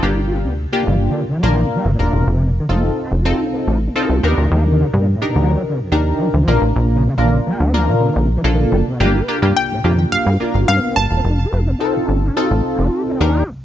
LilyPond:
<<
  \new Staff \with { instrumentName = "Synth pluck" } { \time 4/4 \key g \minor \tempo 4 = 107 r1 | r1 | r1 | r1 |
r4 g''4 f''4 f''8 a''8~ | a''8 r2. r8 | }
  \new Staff \with { instrumentName = "Analog polysynth" } { \time 4/4 \key g \minor <bes d' f' g'>4 r16 <bes d' f' g'>4 r16 <bes d' f' bes'>8. r16 <bes d' f' bes'>8 | r8. <c' ees' f' a'>8. r16 <c' ees' f' a'>4 r16 <c' ees' f' a'>8 <d' ees' g' bes'>8~ | <d' ees' g' bes'>4 r16 <d' ees' g' bes'>4 r16 <d' ees' g' bes'>8. r16 <bes d' f' bes'>8~ | <bes d' f' bes'>8 r16 <bes d' f' bes'>8. r16 <bes d' f' bes'>4 r16 <bes d' f' a'>8. r16 |
<bes d' f' g'>16 r16 <bes d' f' g'>16 <bes d' f' g'>8 r16 <bes d' f' g'>8. r16 <bes d' f' bes'>4. | r4 <c' ees' f' a'>8. r16 <c' ees' f' a'>4. <d' ees' g' bes'>8 | }
  \new Staff \with { instrumentName = "Analog synth bass" } { \clef bass \time 4/4 \key g \minor g,,8. d,8 r16 g,,8 r8 bes,,8 r16 g,,16 ees,,16 e,,16 | f,,8. f,,8 r16 f,,8 r8 a,,8 r16 c,16 ees,16 d,16 | ees,8. g,8 r16 d,8 r8 ees,8 r16 d,16 bes,,16 a,,16 | bes,,8. bes,,8 r16 d,8 bes,8 bes,,8 bes,,8 fis,,16 r16 |
g,,8 r16 g,16 r8 f,8 g,16 g,16 r16 g,,16 g,16 r16 g,,16 e,,16 | f,,8 f,,8 r8 g,,8 r16 a,,16 r16 f,,16 r8 ees,8 | }
>>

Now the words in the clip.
You can't miss it. Yes, sir, Penny, I'm proud to have you for an assistant. Are you going to get back to bed, or do I... I can't go back to bed, Patsy. I've got to go places. Things to do. Can't let Penny down, not after the way you fix things up for me. Nick, Yes, Penny? take this with you, Nick. It's as good as a gun sometimes. I use it a lot.